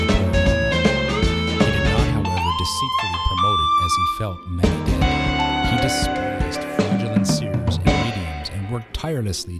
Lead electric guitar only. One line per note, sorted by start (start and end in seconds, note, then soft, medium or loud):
0.09 0.15 E5 medium
0.34 0.45 C#5 medium
0.47 0.70 C#5 loud
0.72 0.84 C5 medium
0.86 1.09 C5 loud
1.09 1.61 A4 medium
1.61 1.86 C#5 loud
1.86 1.98 A4 medium
2.25 2.37 A5 medium
2.38 2.98 C6 medium
2.99 3.12 A5 loud
3.14 3.37 C6 medium
3.39 4.11 D6 medium
5.02 7.77 F#5 medium
7.87 8.00 F#5 medium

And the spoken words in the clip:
the paranormal. He did not, however, deceitfully promote it as he felt many did. He despised fraudulent seers and mediums and worked tirelessly